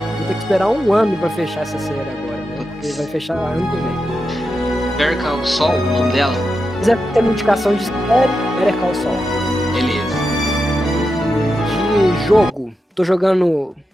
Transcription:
Already playing: A1 C#2 A2 E3 G#3 E4 G#4 C#5 F#5
0.12 G#3 C#4
0.52 C#4 E4 C#5
0.91 G#1 G#2 D#3 D#4 G#4 D#5 G#5
1.32 G#3
1.72 D#4 C#5
2.13 D#4 C#5
2.54 D#3
2.94 D#4 C#5
3.31 E1 E2 F#3 G#3 B3 F#4 G#4 G#5
3.51 B3
3.71 G#3 E4 F#4 B4
3.90 B3
4.08 F#3 G#3 F#4 A4 B4 A5
4.28 B3
4.45 B1 B2 G#3 E4 F#4 B4 B5
4.67 B3
4.86 G#3 F#4 B4
5.03 B3
5.22 G#3 E4 F#4 B4 C#5 C#6
5.42 B3
5.58 F#1 F#2 A3 D#5 D#6
5.78 C#4
5.98 A3 C#4 F#4
6.17 C#4
6.34 A3 C#4 F#4 B4 B5
6.56 C#4
6.73 C#2 A3 C#4 F#4 A4 A5
6.94 C#4
7.10 A3 C#4 F#4 G#4 G#5
7.31 C#4
7.49 A3 C#4 F#4 A4 F#5
7.69 C#4
7.86 B1 B2 F#3 B3 D#4 G#4 G#5
8.08 D#4
8.26 B3 D#4 F#4 B4
8.45 D#4
8.62 B3 D#4 F#4 A4 B4 A5
8.81 D#4
9.00 F#1 F#2 B3 D#4 F#4 B4 B5
9.20 D#4
9.38 B3 D#4 F#4 B4
9.57 D#4
9.73 B3 D#4 F#4 B4 C#5 C#6
9.93 D#4
10.10 D2 D3 E3 A3 D4 E4 D5 D6
10.28 D4
10.48 A3 D4 E4 A4
10.65 D4
10.83 A3 D4 E4 A4 B4 B5
11.03 D4
11.20 A1 A2 A3 D4 E4 A4 A5
11.40 D4
11.57 A3 D4 E4 G#4 G#5
11.76 D4
11.95 A3 D4 E4 F#4 A4 F#5
12.14 D4
12.31 E1 E2 F#3 G#3 B3 F#4 G#4 G#5

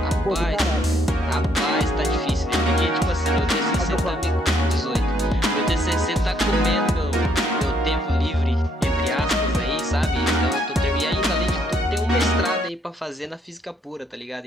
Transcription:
Already playing: G#3 B3 D#4 G#4 B4
0.00 D#2
0.11 kick, closed hi-hat
0.35 G#1, closed hi-hat
0.59 C#2, snare, clap, closed hi-hat
0.84 D#2, open hi-hat
1.08 D#2 D#3 A#3 C#4 D#4 F#4 A#4, kick, closed hi-hat
1.32 closed hi-hat
1.44 kick
1.56 A#3 C#4 D#4 F#4 G#4, snare, clap, closed hi-hat
1.81 D#2, kick, closed hi-hat
1.93 A#1
2.05 closed hi-hat
2.29 D#2, kick, closed hi-hat
2.53 D#2 A#3 C#4 D#4 F#4 A#4, snare, clap, closed hi-hat
2.65 A#3 C#4 D#4 F#4 A#4
2.78 closed hi-hat
3.02 D#2, kick, closed hi-hat
3.26 A#3 C#4 D#4 F#4 A#4, closed hi-hat
3.38 kick
3.50 A#3 C#4 D#4 F#4 A#4, snare, clap, closed hi-hat
3.74 D#2, kick, closed hi-hat
3.86 A#1
3.98 kick, closed hi-hat
4.23 D#2, closed hi-hat
4.47 D#2, snare, clap, closed hi-hat
4.71 closed hi-hat
4.95 G#1 G#3 B3 D#4 G#4 B4, kick, closed hi-hat
5.19 closed hi-hat
5.32 kick
5.43 G#3 B3 D#4 G#4 B4, snare, clap, closed hi-hat
5.68 G#1, kick, closed hi-hat
5.80 D#2
5.92 closed hi-hat
6.16 G#1, kick, closed hi-hat
6.40 G#1 G#3 B3 D#4 G#4 A#4, snare, clap, closed hi-hat
6.52 G#3 B3 D#4 G#4 B4
6.65 closed hi-hat
6.89 D#2 D#3 F#3 A#3 F5, kick, closed hi-hat
7.13 A#3 D#4 F4 F#4 A#4, closed hi-hat
7.25 kick
7.37 A#3 D#4 F4 F#4 A#4, snare, clap, closed hi-hat
7.61 D#2, kick, closed hi-hat
7.73 A#1
8.10 D#2
8.34 D#2
8.82 D#2 A#3 C#4 D#4 F#4 A#4 C#5, kick, closed hi-hat
9.07 closed hi-hat
9.19 A#1 D#5, kick
9.31 D#5, snare, clap, closed hi-hat
9.55 A#3 C#4 D#4 F#4 A#4 D#5, kick, closed hi-hat
9.79 closed hi-hat
9.91 D#2
10.03 F#5, kick, closed hi-hat
10.15 A#3 C#4 D#4 F#4 A#4
10.27 snare, clap, closed hi-hat
10.52 G#5, closed hi-hat
10.76 D#2 A#3 C#4 D#4 F#4 A#4 C#5, kick, closed hi-hat
11.00 closed hi-hat
11.12 A#1 D#5, kick
11.24 D#5, snare, clap, closed hi-hat
11.48 A#3 C#4 D#4 F#4 A#4 D#5, kick, closed hi-hat
11.73 F#5, kick, closed hi-hat
11.85 D#2
11.97 closed hi-hat
12.09 A#3 C#4 D#4 F#4 A#4 F#5
12.21 D#5, snare, clap, closed hi-hat
12.45 C#5, closed hi-hat

